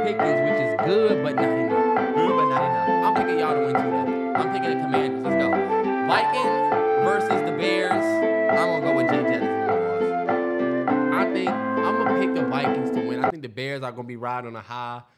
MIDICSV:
0, 0, Header, 1, 5, 480
1, 0, Start_track
1, 0, Key_signature, 0, "minor"
1, 0, Tempo, 593472
1, 636, Time_signature, 6, 3, 24, 8
1, 10760, End_track
2, 0, Start_track
2, 0, Title_t, "Quena"
2, 0, Program_c, 0, 77
2, 0, Note_on_c, 0, 77, 90
2, 129, Note_off_c, 0, 77, 0
2, 159, Note_on_c, 0, 76, 88
2, 606, Note_off_c, 0, 76, 0
2, 651, Note_on_c, 0, 76, 78
2, 680, Note_on_c, 0, 74, 85
2, 688, Note_off_c, 0, 76, 0
2, 1114, Note_on_c, 0, 76, 84
2, 1126, Note_off_c, 0, 74, 0
2, 1361, Note_on_c, 0, 81, 94
2, 1374, Note_off_c, 0, 76, 0
2, 1591, Note_on_c, 0, 79, 94
2, 1603, Note_off_c, 0, 81, 0
2, 1714, Note_off_c, 0, 79, 0
2, 1727, Note_on_c, 0, 81, 84
2, 1838, Note_on_c, 0, 86, 88
2, 1850, Note_off_c, 0, 81, 0
2, 1865, Note_on_c, 0, 84, 95
2, 1873, Note_off_c, 0, 86, 0
2, 2026, Note_off_c, 0, 84, 0
2, 2026, Note_on_c, 0, 84, 63
2, 2079, Note_on_c, 0, 81, 106
2, 2091, Note_off_c, 0, 84, 0
2, 2554, Note_on_c, 0, 79, 88
2, 2566, Note_off_c, 0, 81, 0
2, 2796, Note_off_c, 0, 79, 0
2, 2814, Note_on_c, 0, 77, 89
2, 3030, Note_off_c, 0, 77, 0
2, 3041, Note_on_c, 0, 79, 89
2, 3166, Note_on_c, 0, 81, 83
2, 3178, Note_off_c, 0, 79, 0
2, 3280, Note_off_c, 0, 81, 0
2, 3285, Note_on_c, 0, 77, 77
2, 3529, Note_on_c, 0, 79, 81
2, 3541, Note_off_c, 0, 77, 0
2, 4027, Note_off_c, 0, 79, 0
2, 4249, Note_on_c, 0, 77, 81
2, 4280, Note_on_c, 0, 76, 88
2, 4288, Note_off_c, 0, 77, 0
2, 4487, Note_on_c, 0, 79, 86
2, 4499, Note_off_c, 0, 76, 0
2, 4595, Note_off_c, 0, 79, 0
2, 4600, Note_on_c, 0, 81, 92
2, 4711, Note_off_c, 0, 81, 0
2, 4722, Note_on_c, 0, 81, 81
2, 4757, Note_on_c, 0, 79, 88
2, 4765, Note_off_c, 0, 81, 0
2, 4961, Note_on_c, 0, 84, 94
2, 4973, Note_off_c, 0, 79, 0
2, 4994, Note_on_c, 0, 81, 102
2, 5002, Note_off_c, 0, 84, 0
2, 5142, Note_off_c, 0, 81, 0
2, 5147, Note_on_c, 0, 84, 67
2, 5206, Note_on_c, 0, 81, 90
2, 5218, Note_off_c, 0, 84, 0
2, 5450, Note_on_c, 0, 79, 99
2, 5463, Note_off_c, 0, 81, 0
2, 5920, Note_off_c, 0, 79, 0
2, 5925, Note_on_c, 0, 77, 89
2, 6145, Note_off_c, 0, 77, 0
2, 6158, Note_on_c, 0, 74, 80
2, 6342, Note_on_c, 0, 79, 63
2, 6354, Note_off_c, 0, 74, 0
2, 6411, Note_on_c, 0, 76, 97
2, 6423, Note_off_c, 0, 79, 0
2, 7119, Note_off_c, 0, 76, 0
2, 7124, Note_on_c, 0, 77, 81
2, 7158, Note_on_c, 0, 76, 88
2, 7166, Note_off_c, 0, 77, 0
2, 7349, Note_on_c, 0, 74, 84
2, 7362, Note_off_c, 0, 76, 0
2, 7464, Note_off_c, 0, 74, 0
2, 7468, Note_on_c, 0, 76, 82
2, 7584, Note_off_c, 0, 76, 0
2, 7596, Note_on_c, 0, 79, 81
2, 7821, Note_on_c, 0, 77, 96
2, 7833, Note_off_c, 0, 79, 0
2, 8296, Note_off_c, 0, 77, 0
2, 8301, Note_on_c, 0, 74, 84
2, 8757, Note_off_c, 0, 74, 0
2, 8790, Note_on_c, 0, 74, 75
2, 8818, Note_on_c, 0, 72, 82
2, 8826, Note_off_c, 0, 74, 0
2, 9036, Note_on_c, 0, 76, 78
2, 9048, Note_off_c, 0, 72, 0
2, 9136, Note_off_c, 0, 76, 0
2, 9141, Note_on_c, 0, 74, 67
2, 9190, Note_off_c, 0, 74, 0
2, 9273, Note_on_c, 0, 72, 80
2, 10202, Note_off_c, 0, 72, 0
2, 10723, Note_on_c, 0, 77, 90
2, 10760, Note_off_c, 0, 77, 0
2, 10760, End_track
3, 0, Start_track
3, 0, Title_t, "Pan flute"
3, 0, Program_c, 1, 75
3, 0, Note_on_c, 1, 69, 69
3, 143, Note_off_c, 1, 69, 0
3, 171, Note_on_c, 1, 65, 68
3, 612, Note_off_c, 1, 65, 0
3, 643, Note_on_c, 1, 69, 69
3, 1112, Note_on_c, 1, 64, 69
3, 1124, Note_off_c, 1, 69, 0
3, 1361, Note_on_c, 1, 69, 74
3, 1373, Note_off_c, 1, 64, 0
3, 1602, Note_on_c, 1, 67, 71
3, 1614, Note_off_c, 1, 69, 0
3, 1720, Note_off_c, 1, 67, 0
3, 1724, Note_on_c, 1, 69, 73
3, 1841, Note_on_c, 1, 72, 78
3, 1853, Note_off_c, 1, 69, 0
3, 2018, Note_off_c, 1, 72, 0
3, 2018, Note_on_c, 1, 72, 55
3, 2084, Note_off_c, 1, 72, 0
3, 2084, Note_on_c, 1, 72, 82
3, 2352, Note_off_c, 1, 72, 0
3, 2570, Note_on_c, 1, 69, 73
3, 2801, Note_off_c, 1, 69, 0
3, 2806, Note_on_c, 1, 69, 71
3, 3026, Note_off_c, 1, 69, 0
3, 3059, Note_on_c, 1, 69, 66
3, 3164, Note_on_c, 1, 72, 68
3, 3176, Note_off_c, 1, 69, 0
3, 3271, Note_off_c, 1, 72, 0
3, 3275, Note_on_c, 1, 67, 67
3, 3518, Note_on_c, 1, 66, 67
3, 3531, Note_off_c, 1, 67, 0
3, 3615, Note_off_c, 1, 66, 0
3, 3615, Note_on_c, 1, 67, 67
3, 4022, Note_off_c, 1, 67, 0
3, 4253, Note_on_c, 1, 64, 71
3, 4498, Note_on_c, 1, 67, 70
3, 4510, Note_off_c, 1, 64, 0
3, 4598, Note_off_c, 1, 67, 0
3, 4603, Note_on_c, 1, 69, 74
3, 4713, Note_off_c, 1, 69, 0
3, 4736, Note_on_c, 1, 67, 75
3, 4971, Note_on_c, 1, 74, 76
3, 4983, Note_off_c, 1, 67, 0
3, 5123, Note_off_c, 1, 74, 0
3, 5128, Note_on_c, 1, 72, 55
3, 5202, Note_off_c, 1, 72, 0
3, 5202, Note_on_c, 1, 72, 78
3, 5441, Note_on_c, 1, 69, 82
3, 5453, Note_off_c, 1, 72, 0
3, 5920, Note_off_c, 1, 69, 0
3, 5935, Note_on_c, 1, 67, 67
3, 6150, Note_off_c, 1, 67, 0
3, 6163, Note_on_c, 1, 64, 69
3, 6330, Note_on_c, 1, 67, 51
3, 6342, Note_off_c, 1, 64, 0
3, 6395, Note_on_c, 1, 64, 72
3, 6407, Note_off_c, 1, 67, 0
3, 6908, Note_off_c, 1, 64, 0
3, 7110, Note_on_c, 1, 64, 69
3, 7344, Note_on_c, 1, 62, 60
3, 7356, Note_off_c, 1, 64, 0
3, 7452, Note_off_c, 1, 62, 0
3, 7457, Note_on_c, 1, 64, 65
3, 7578, Note_off_c, 1, 64, 0
3, 7587, Note_on_c, 1, 67, 75
3, 7824, Note_on_c, 1, 69, 70
3, 7837, Note_off_c, 1, 67, 0
3, 8293, Note_off_c, 1, 69, 0
3, 8297, Note_on_c, 1, 65, 72
3, 8755, Note_off_c, 1, 65, 0
3, 8795, Note_on_c, 1, 62, 61
3, 9028, Note_on_c, 1, 65, 68
3, 9040, Note_off_c, 1, 62, 0
3, 9144, Note_off_c, 1, 65, 0
3, 9149, Note_on_c, 1, 64, 62
3, 9198, Note_off_c, 1, 64, 0
3, 9272, Note_on_c, 1, 60, 60
3, 10202, Note_off_c, 1, 60, 0
3, 10710, Note_on_c, 1, 69, 69
3, 10760, Note_off_c, 1, 69, 0
3, 10760, End_track
4, 0, Start_track
4, 0, Title_t, "Nylon-string guitar"
4, 0, Program_c, 2, 24
4, 0, Note_on_c, 2, 45, 60
4, 157, Note_on_c, 2, 62, 45
4, 159, Note_on_c, 2, 65, 42
4, 161, Note_on_c, 2, 69, 48
4, 383, Note_off_c, 2, 45, 0
4, 384, Note_off_c, 2, 62, 0
4, 388, Note_off_c, 2, 65, 0
4, 392, Note_off_c, 2, 69, 0
4, 394, Note_on_c, 2, 62, 43
4, 398, Note_on_c, 2, 65, 40
4, 402, Note_on_c, 2, 69, 47
4, 587, Note_off_c, 2, 62, 0
4, 589, Note_off_c, 2, 65, 0
4, 592, Note_off_c, 2, 69, 0
4, 638, Note_on_c, 2, 45, 63
4, 879, Note_on_c, 2, 60, 44
4, 883, Note_on_c, 2, 69, 47
4, 884, Note_on_c, 2, 64, 39
4, 1103, Note_off_c, 2, 45, 0
4, 1109, Note_off_c, 2, 60, 0
4, 1110, Note_off_c, 2, 64, 0
4, 1115, Note_off_c, 2, 69, 0
4, 1118, Note_on_c, 2, 60, 45
4, 1123, Note_on_c, 2, 64, 43
4, 1125, Note_on_c, 2, 69, 50
4, 1372, Note_on_c, 2, 40, 59
4, 1502, Note_off_c, 2, 60, 0
4, 1503, Note_off_c, 2, 64, 0
4, 1506, Note_off_c, 2, 69, 0
4, 1593, Note_on_c, 2, 60, 45
4, 1600, Note_on_c, 2, 64, 39
4, 1605, Note_on_c, 2, 69, 50
4, 1827, Note_off_c, 2, 60, 0
4, 1831, Note_off_c, 2, 40, 0
4, 1833, Note_off_c, 2, 69, 0
4, 1835, Note_off_c, 2, 64, 0
4, 1837, Note_on_c, 2, 60, 45
4, 1843, Note_on_c, 2, 69, 51
4, 1845, Note_on_c, 2, 64, 42
4, 2029, Note_off_c, 2, 60, 0
4, 2033, Note_off_c, 2, 69, 0
4, 2034, Note_off_c, 2, 64, 0
4, 2074, Note_on_c, 2, 41, 63
4, 2319, Note_on_c, 2, 60, 44
4, 2323, Note_on_c, 2, 65, 40
4, 2323, Note_on_c, 2, 69, 47
4, 2538, Note_off_c, 2, 60, 0
4, 2541, Note_off_c, 2, 65, 0
4, 2542, Note_off_c, 2, 41, 0
4, 2544, Note_off_c, 2, 69, 0
4, 2547, Note_on_c, 2, 60, 48
4, 2553, Note_on_c, 2, 65, 44
4, 2554, Note_on_c, 2, 69, 52
4, 2796, Note_on_c, 2, 48, 61
4, 2936, Note_off_c, 2, 60, 0
4, 2938, Note_off_c, 2, 65, 0
4, 2940, Note_off_c, 2, 69, 0
4, 3042, Note_on_c, 2, 60, 46
4, 3047, Note_on_c, 2, 65, 39
4, 3053, Note_on_c, 2, 69, 50
4, 3263, Note_off_c, 2, 48, 0
4, 3275, Note_off_c, 2, 60, 0
4, 3276, Note_off_c, 2, 65, 0
4, 3284, Note_off_c, 2, 69, 0
4, 3284, Note_on_c, 2, 60, 45
4, 3286, Note_on_c, 2, 65, 38
4, 3293, Note_on_c, 2, 69, 47
4, 3474, Note_off_c, 2, 60, 0
4, 3475, Note_off_c, 2, 65, 0
4, 3479, Note_off_c, 2, 69, 0
4, 3529, Note_on_c, 2, 48, 60
4, 3757, Note_on_c, 2, 60, 42
4, 3759, Note_on_c, 2, 64, 42
4, 3763, Note_on_c, 2, 67, 48
4, 3987, Note_off_c, 2, 60, 0
4, 3990, Note_off_c, 2, 48, 0
4, 3990, Note_off_c, 2, 64, 0
4, 3990, Note_off_c, 2, 67, 0
4, 3996, Note_on_c, 2, 60, 49
4, 4000, Note_on_c, 2, 64, 41
4, 4002, Note_on_c, 2, 67, 51
4, 4237, Note_on_c, 2, 43, 60
4, 4381, Note_off_c, 2, 60, 0
4, 4383, Note_off_c, 2, 64, 0
4, 4384, Note_off_c, 2, 67, 0
4, 4481, Note_on_c, 2, 60, 43
4, 4487, Note_on_c, 2, 64, 38
4, 4487, Note_on_c, 2, 67, 47
4, 4702, Note_off_c, 2, 60, 0
4, 4704, Note_off_c, 2, 43, 0
4, 4708, Note_off_c, 2, 64, 0
4, 4708, Note_off_c, 2, 67, 0
4, 4712, Note_on_c, 2, 60, 43
4, 4717, Note_on_c, 2, 64, 39
4, 4720, Note_on_c, 2, 67, 47
4, 4907, Note_off_c, 2, 60, 0
4, 4910, Note_off_c, 2, 64, 0
4, 4910, Note_off_c, 2, 67, 0
4, 4957, Note_on_c, 2, 50, 59
4, 5202, Note_on_c, 2, 62, 41
4, 5206, Note_on_c, 2, 65, 38
4, 5209, Note_on_c, 2, 69, 50
4, 5417, Note_off_c, 2, 62, 0
4, 5422, Note_off_c, 2, 65, 0
4, 5422, Note_off_c, 2, 69, 0
4, 5423, Note_off_c, 2, 50, 0
4, 5427, Note_on_c, 2, 62, 47
4, 5432, Note_on_c, 2, 65, 43
4, 5433, Note_on_c, 2, 69, 50
4, 5674, Note_on_c, 2, 45, 61
4, 5815, Note_off_c, 2, 62, 0
4, 5818, Note_off_c, 2, 69, 0
4, 5819, Note_off_c, 2, 65, 0
4, 5911, Note_on_c, 2, 62, 42
4, 5916, Note_on_c, 2, 65, 39
4, 5918, Note_on_c, 2, 69, 47
4, 6142, Note_off_c, 2, 45, 0
4, 6142, Note_off_c, 2, 62, 0
4, 6147, Note_off_c, 2, 65, 0
4, 6149, Note_off_c, 2, 69, 0
4, 6152, Note_on_c, 2, 62, 44
4, 6156, Note_on_c, 2, 65, 41
4, 6161, Note_on_c, 2, 69, 48
4, 6346, Note_off_c, 2, 62, 0
4, 6350, Note_off_c, 2, 65, 0
4, 6351, Note_off_c, 2, 69, 0
4, 6396, Note_on_c, 2, 45, 62
4, 6644, Note_on_c, 2, 64, 41
4, 6646, Note_on_c, 2, 60, 43
4, 6650, Note_on_c, 2, 69, 48
4, 6862, Note_off_c, 2, 45, 0
4, 6877, Note_off_c, 2, 60, 0
4, 6879, Note_off_c, 2, 64, 0
4, 6884, Note_off_c, 2, 69, 0
4, 6886, Note_on_c, 2, 60, 46
4, 6890, Note_on_c, 2, 64, 41
4, 6894, Note_on_c, 2, 69, 52
4, 7135, Note_on_c, 2, 40, 60
4, 7267, Note_off_c, 2, 60, 0
4, 7269, Note_off_c, 2, 64, 0
4, 7271, Note_off_c, 2, 69, 0
4, 7371, Note_on_c, 2, 60, 45
4, 7374, Note_on_c, 2, 64, 40
4, 7377, Note_on_c, 2, 69, 45
4, 7592, Note_off_c, 2, 40, 0
4, 7600, Note_off_c, 2, 64, 0
4, 7601, Note_off_c, 2, 60, 0
4, 7602, Note_off_c, 2, 69, 0
4, 7610, Note_on_c, 2, 60, 45
4, 7610, Note_on_c, 2, 64, 42
4, 7613, Note_on_c, 2, 69, 50
4, 7797, Note_off_c, 2, 64, 0
4, 7798, Note_off_c, 2, 60, 0
4, 7798, Note_off_c, 2, 69, 0
4, 7858, Note_on_c, 2, 41, 65
4, 8085, Note_on_c, 2, 60, 45
4, 8089, Note_on_c, 2, 65, 42
4, 8094, Note_on_c, 2, 69, 45
4, 8313, Note_off_c, 2, 41, 0
4, 8313, Note_off_c, 2, 65, 0
4, 8315, Note_off_c, 2, 60, 0
4, 8320, Note_off_c, 2, 69, 0
4, 8324, Note_on_c, 2, 60, 47
4, 8324, Note_on_c, 2, 65, 42
4, 8330, Note_on_c, 2, 69, 53
4, 8565, Note_on_c, 2, 48, 59
4, 8705, Note_off_c, 2, 65, 0
4, 8706, Note_off_c, 2, 60, 0
4, 8709, Note_off_c, 2, 69, 0
4, 8804, Note_on_c, 2, 60, 45
4, 8806, Note_on_c, 2, 65, 41
4, 8812, Note_on_c, 2, 69, 45
4, 9027, Note_off_c, 2, 48, 0
4, 9046, Note_off_c, 2, 60, 0
4, 9047, Note_off_c, 2, 65, 0
4, 9053, Note_off_c, 2, 69, 0
4, 9056, Note_on_c, 2, 60, 44
4, 9058, Note_on_c, 2, 65, 40
4, 9062, Note_on_c, 2, 69, 48
4, 9240, Note_off_c, 2, 60, 0
4, 9241, Note_off_c, 2, 65, 0
4, 9244, Note_off_c, 2, 69, 0
4, 9279, Note_on_c, 2, 45, 63
4, 9514, Note_on_c, 2, 60, 44
4, 9517, Note_on_c, 2, 64, 40
4, 9520, Note_on_c, 2, 69, 47
4, 9743, Note_off_c, 2, 45, 0
4, 9765, Note_off_c, 2, 60, 0
4, 9767, Note_off_c, 2, 64, 0
4, 9767, Note_off_c, 2, 69, 0
4, 9774, Note_on_c, 2, 60, 46
4, 9777, Note_on_c, 2, 64, 41
4, 9778, Note_on_c, 2, 69, 53
4, 10008, Note_on_c, 2, 40, 61
4, 10151, Note_off_c, 2, 60, 0
4, 10152, Note_off_c, 2, 64, 0
4, 10152, Note_off_c, 2, 69, 0
4, 10239, Note_on_c, 2, 60, 44
4, 10243, Note_on_c, 2, 64, 41
4, 10244, Note_on_c, 2, 69, 48
4, 10466, Note_off_c, 2, 60, 0
4, 10468, Note_off_c, 2, 40, 0
4, 10472, Note_off_c, 2, 64, 0
4, 10474, Note_off_c, 2, 69, 0
4, 10476, Note_on_c, 2, 60, 44
4, 10480, Note_on_c, 2, 64, 40
4, 10486, Note_on_c, 2, 69, 49
4, 10668, Note_off_c, 2, 60, 0
4, 10671, Note_off_c, 2, 64, 0
4, 10673, Note_off_c, 2, 69, 0
4, 10716, Note_on_c, 2, 41, 65
4, 10760, Note_off_c, 2, 41, 0
4, 10760, End_track
5, 0, Start_track
5, 0, Title_t, "Bombo"
5, 157, Note_on_c, 9, 37, 68
5, 157, Note_on_c, 9, 43, 62
5, 238, Note_off_c, 9, 37, 0
5, 238, Note_off_c, 9, 43, 0
5, 637, Note_on_c, 9, 37, 61
5, 637, Note_on_c, 9, 43, 59
5, 718, Note_off_c, 9, 37, 0
5, 718, Note_off_c, 9, 43, 0
5, 1113, Note_on_c, 9, 37, 64
5, 1113, Note_on_c, 9, 43, 63
5, 1194, Note_off_c, 9, 37, 0
5, 1194, Note_off_c, 9, 43, 0
5, 1589, Note_on_c, 9, 37, 65
5, 1589, Note_on_c, 9, 43, 63
5, 1670, Note_off_c, 9, 37, 0
5, 1670, Note_off_c, 9, 43, 0
5, 2074, Note_on_c, 9, 37, 59
5, 2074, Note_on_c, 9, 43, 59
5, 2155, Note_off_c, 9, 37, 0
5, 2155, Note_off_c, 9, 43, 0
5, 2552, Note_on_c, 9, 37, 65
5, 2552, Note_on_c, 9, 43, 68
5, 2633, Note_off_c, 9, 37, 0
5, 2633, Note_off_c, 9, 43, 0
5, 3033, Note_on_c, 9, 37, 71
5, 3033, Note_on_c, 9, 43, 69
5, 3114, Note_off_c, 9, 37, 0
5, 3114, Note_off_c, 9, 43, 0
5, 3520, Note_on_c, 9, 37, 69
5, 3520, Note_on_c, 9, 43, 72
5, 3600, Note_off_c, 9, 37, 0
5, 3600, Note_off_c, 9, 43, 0
5, 3771, Note_on_c, 9, 37, 21
5, 3852, Note_off_c, 9, 37, 0
5, 3995, Note_on_c, 9, 37, 69
5, 3995, Note_on_c, 9, 43, 70
5, 4076, Note_off_c, 9, 37, 0
5, 4076, Note_off_c, 9, 43, 0
5, 4470, Note_on_c, 9, 37, 62
5, 4550, Note_off_c, 9, 37, 0
5, 4948, Note_on_c, 9, 37, 59
5, 4948, Note_on_c, 9, 43, 59
5, 5029, Note_off_c, 9, 37, 0
5, 5029, Note_off_c, 9, 43, 0
5, 5434, Note_on_c, 9, 37, 59
5, 5434, Note_on_c, 9, 43, 66
5, 5514, Note_off_c, 9, 37, 0
5, 5514, Note_off_c, 9, 43, 0
5, 5908, Note_on_c, 9, 37, 68
5, 5908, Note_on_c, 9, 43, 63
5, 5989, Note_off_c, 9, 37, 0
5, 5989, Note_off_c, 9, 43, 0
5, 6397, Note_on_c, 9, 37, 65
5, 6397, Note_on_c, 9, 43, 64
5, 6478, Note_off_c, 9, 37, 0
5, 6478, Note_off_c, 9, 43, 0
5, 6869, Note_on_c, 9, 37, 63
5, 6869, Note_on_c, 9, 43, 63
5, 6950, Note_off_c, 9, 37, 0
5, 6950, Note_off_c, 9, 43, 0
5, 7351, Note_on_c, 9, 37, 59
5, 7351, Note_on_c, 9, 43, 61
5, 7432, Note_off_c, 9, 37, 0
5, 7432, Note_off_c, 9, 43, 0
5, 7835, Note_on_c, 9, 37, 58
5, 7835, Note_on_c, 9, 43, 61
5, 7916, Note_off_c, 9, 37, 0
5, 7916, Note_off_c, 9, 43, 0
5, 8320, Note_on_c, 9, 37, 56
5, 8320, Note_on_c, 9, 43, 58
5, 8401, Note_off_c, 9, 37, 0
5, 8401, Note_off_c, 9, 43, 0
5, 8796, Note_on_c, 9, 37, 57
5, 8796, Note_on_c, 9, 43, 59
5, 8876, Note_off_c, 9, 37, 0
5, 8876, Note_off_c, 9, 43, 0
5, 9275, Note_on_c, 9, 37, 56
5, 9275, Note_on_c, 9, 43, 55
5, 9356, Note_off_c, 9, 37, 0
5, 9356, Note_off_c, 9, 43, 0
5, 9402, Note_on_c, 9, 37, 18
5, 9483, Note_off_c, 9, 37, 0
5, 9757, Note_on_c, 9, 37, 60
5, 9757, Note_on_c, 9, 43, 64
5, 9838, Note_off_c, 9, 37, 0
5, 9838, Note_off_c, 9, 43, 0
5, 9868, Note_on_c, 9, 37, 20
5, 9949, Note_off_c, 9, 37, 0
5, 10226, Note_on_c, 9, 37, 64
5, 10226, Note_on_c, 9, 43, 61
5, 10307, Note_off_c, 9, 37, 0
5, 10307, Note_off_c, 9, 43, 0
5, 10470, Note_on_c, 9, 37, 21
5, 10551, Note_off_c, 9, 37, 0
5, 10706, Note_on_c, 9, 37, 71
5, 10706, Note_on_c, 9, 43, 74
5, 10760, Note_off_c, 9, 37, 0
5, 10760, Note_off_c, 9, 43, 0
5, 10760, End_track
0, 0, End_of_file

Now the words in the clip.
Pickens, which is good but not enough. Good, but not enough. I'm picking y'all to win too, though. I'm picking the Commanders. Let's go. Vikings versus the Bears. I'm gonna go with Jay Jettas and them boys. I think I'm gonna pick the Vikings to win. I think the Bears are gonna be riding on a high.